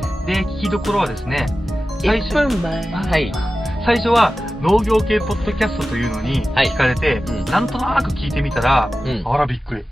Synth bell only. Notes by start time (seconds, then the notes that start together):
0.03 C#6
0.65 D#6
1.89 C6
2.31 C#6
2.72 G#5
3.34 A5
3.96 G#5
5.20 C#6
5.62 D#6
6.03 C6
6.65 C#6
7.27 D#6
8.51 C6
8.93 C#6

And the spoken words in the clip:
で、聞きどころはですね、最初、1分前。あはい。最初は農業系ポッドキャストというのにはい聞かれて、うんなんとなく聞いてみたら、うんあらびっくり。